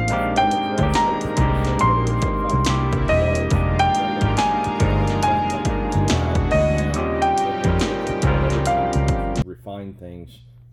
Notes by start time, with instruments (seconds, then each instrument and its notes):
Already playing: fingered electric bass A1, tine electric piano A#3 C4 D4 D#4 F4, grand piano F5
0.08 fingered electric bass A#1, analog synth pad D#3 G#3 A#3, tine electric piano G#3 C4 D4 D#4, closed hi-hat
0.13 tine electric piano G4
0.36 grand piano G5, closed hi-hat
0.51 closed hi-hat
0.78 fingered electric bass D2, tine electric piano G#3 C4 D4 D#4, kick, closed hi-hat
0.83 tine electric piano G4
0.94 grand piano A#5, snare, closed hi-hat
1.21 muted fingered electric bass stroke, closed hi-hat
1.36 fingered electric bass C2, tine electric piano G#3 C4 D4 D#4, kick, closed hi-hat
1.41 tine electric piano G4
1.65 snare, closed hi-hat
1.79 fingered electric bass A#1, grand piano C6, closed hi-hat
2.07 closed hi-hat
2.22 kick, closed hi-hat
2.50 fingered electric bass C2, closed hi-hat
2.65 fingered electric bass C2, analog synth pad C3 G3 E4, tine electric piano G3 A#3 D4 E4, snare, closed hi-hat
2.70 tine electric piano G4
2.93 kick, closed hi-hat
3.08 fingered electric bass E1, grand piano D#5, open hi-hat
3.35 closed hi-hat
3.50 fingered electric bass F1, analog synth pad D#3 F3 G#3 F4 A#4, tine electric piano G#3 A#3 D4 D#4, kick, closed hi-hat
3.55 tine electric piano G4
3.79 grand piano G5, closed hi-hat
3.95 closed hi-hat
4.21 fingered electric bass G#1, tine electric piano G#3 A#3 D4 D#4, kick, closed hi-hat
4.26 tine electric piano G4
4.37 grand piano G#5, snare, closed hi-hat
4.64 muted fingered electric bass stroke, closed hi-hat
4.79 fingered electric bass G1, tine electric piano G#3 A#3 D4 D#4, kick, closed hi-hat
4.84 tine electric piano G#4
5.08 snare, closed hi-hat
5.23 fingered electric bass F1, grand piano G#5, closed hi-hat
5.50 closed hi-hat
5.65 tine electric piano G#3 A#3 D4 D#4, kick, closed hi-hat
5.70 tine electric piano A#4
5.92 fingered electric bass G1, closed hi-hat
6.08 fingered electric bass E1, analog synth pad D3 E3 F#4, tine electric piano G#3 B3 C#4 D4, snare, closed hi-hat
6.13 tine electric piano F#4
6.35 kick, closed hi-hat
6.51 fingered electric bass D2, grand piano D#5, open hi-hat
6.78 closed hi-hat
6.93 fingered electric bass D#2, analog synth pad C#3 D#4 G4, tine electric piano G3 C4 C#4 F4, closed hi-hat
6.98 tine electric piano G4
7.22 grand piano G5, closed hi-hat
7.38 closed hi-hat
7.64 fingered electric bass F2, tine electric piano G3 C4 C#4 F4, kick, closed hi-hat
7.69 tine electric piano A#4
7.80 snare, closed hi-hat
8.07 muted fingered electric bass stroke, closed hi-hat
8.22 fingered electric bass C#2, tine electric piano F3 C4 C#4, kick, closed hi-hat
8.26 tine electric piano G3 F4 A#4
8.50 snare, closed hi-hat
8.65 fingered electric bass C2, grand piano F5, closed hi-hat
8.93 fingered electric bass C#2, closed hi-hat
9.08 kick, closed hi-hat
9.36 fingered electric bass C#2, snare, closed hi-hat